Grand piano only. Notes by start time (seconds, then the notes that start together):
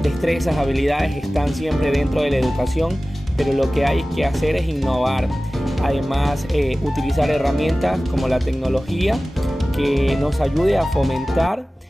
0.03 C3 F3 A3 A#3 F4
0.54 F5
1.00 G5
1.71 C3 F3 A3 A#3 D4
1.94 C3 F3 A3 A#3 C4 G5
2.43 A5
3.40 G5
3.62 C3 F3 A3 A#3 C4
3.86 C3 F3 A3 A#3 C4 A#5
4.83 A5
5.31 A#5
5.53 C3 F3 A3 A#3 D4
5.77 C3 F3 A3 A#3 D4
6.87 A5
6.97 G5
7.11 F5
7.23 E5
7.30 F5
7.38 E5
7.45 C3 F3 A3 A#3 D4 D5
7.59 E5
7.68 C3 F3 A3 A#3 F4 F5
9.36 C3 F3 A3 A#3 D4 C5
9.49 A4
9.59 C3 F3 A3 A#3 D4 A#4
9.74 B4
9.86 C5
9.99 D5
10.10 E5
10.22 G4
10.33 A#4
10.47 D5
10.59 E5
10.72 G5
10.83 A#5
10.95 G#5
11.09 A5
11.15 A#5
11.23 A5
11.27 C3 F3 A3 A#3 F4 G5
11.42 A5